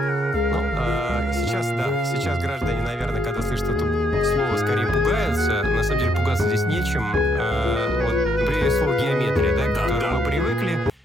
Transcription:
Already playing: analog synth bass C#3, marimba F4, clarinet A#4, oboe G#5
0.09 oboe F#5
0.34 analog synth bass C#2, marimba G#4, oboe F5
0.72 analog synth bass G#1
0.85 marimba F4
1.09 analog synth bass C#2, marimba F#4
1.35 marimba F4
1.46 analog synth bass A#2
1.85 analog synth bass C#3, marimba G#4
2.11 marimba F4
2.23 analog synth bass F2
2.61 analog synth bass G#1, clarinet G#4, marimba G#4, frame drum
3.00 analog synth bass G#1
3.12 marimba F#4, frame drum
3.37 analog synth bass F#1, marimba G#4, frame drum
3.63 marimba F#4
3.74 analog synth bass D#2
4.11 analog synth bass F#1, marimba G#4, oboe D#5, frame drum
4.37 marimba F4, oboe F5, frame drum
4.51 analog synth bass G#2
4.63 oboe F#5, frame drum
4.87 analog synth bass G#1, marimba G#4, oboe G#5, frame drum
5.13 oboe F5
5.26 analog synth bass D#2
5.37 marimba F#4, oboe F#5
5.63 analog synth bass G#1, marimba G#4, oboe G#5, frame drum
5.89 marimba F#4, oboe D#5
6.02 analog synth bass F2
6.15 oboe F5
6.39 analog synth bass G#2, marimba G#4, oboe F#5, frame drum
6.65 marimba F3, frame drum
6.77 analog synth bass C#2
6.90 frame drum
7.13 analog synth bass C#2, marimba G#4, clarinet B4, oboe G#5, frame drum
7.39 oboe F#5
7.51 analog synth bass C#2, oboe F5
7.64 marimba F4, frame drum
7.76 oboe D#5
7.87 analog synth bass B1, marimba F#4, frame drum
8.01 oboe C#5
8.12 marimba F4
8.25 analog synth bass G#1, oboe A#4
8.37 oboe B4
8.61 analog synth bass B1, marimba G#4, oboe C#5, frame drum
8.86 marimba F4, oboe F5, frame drum
8.99 analog synth bass C#3
9.11 oboe D#5, frame drum
9.35 analog synth bass C#2, marimba G#4, oboe C#5, frame drum
9.62 oboe D#5
9.73 analog synth bass G#1
9.85 marimba F4, oboe F5, frame drum
10.10 analog synth bass C#2, marimba F#4, frame drum
10.36 marimba F4, oboe G#4
10.48 analog synth bass A#2
10.85 analog synth bass C#3, marimba G#4, frame drum

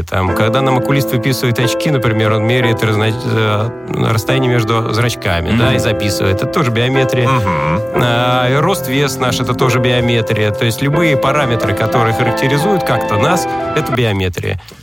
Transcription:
0.28 upright piano A2 E3 E4 A4 C5
1.61 upright piano E4 A4 C5
2.61 upright piano B2 E4 G4 B4
4.28 upright piano E4 G4 D5
5.61 analog synth bass E1, upright piano E3 E4 G4 C5
6.12 analog synth bass E1
6.62 analog synth bass E1
6.94 upright piano E4 G4 C5
7.28 analog synth bass E1
7.94 analog synth bass F1, upright piano C3 F4 A4 C5
8.78 analog synth bass F1
9.27 analog synth bass A1
9.60 upright piano F4 A4 B4
9.69 upright piano C5
10.93 analog synth bass A1, upright piano A2 E3 E4 A4 C5, string section A3 C4 E4, soft synth lead C5
11.26 upright piano E4 A4 D5, soft synth lead D5
11.44 analog synth bass A1
11.59 upright piano E4 A4 C5, soft synth lead E5
11.93 analog synth bass A1, upright piano E4 A4 D5, soft synth lead G5
12.26 upright piano E4 A4 C5, soft synth lead A5
12.59 analog synth bass A1, upright piano E4 A4 C5, soft synth lead G5
12.92 upright piano E4 A4 C5, soft synth lead A5
13.26 analog synth bass E1, upright piano B2 E4 G4 B4, string section E3 B3 G4, soft synth lead G5
13.60 soft synth lead E5
13.92 upright piano E4

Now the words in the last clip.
Там, когда нам окулист выписывает очки, например, он меряет разно- э, расстояние между зрачками, да, и записывает. Это тоже биометрия. Мгм. А, рост, вес наш, это тоже биометрия. То есть любые параметры, которые характеризуют как-то нас, это биометрия.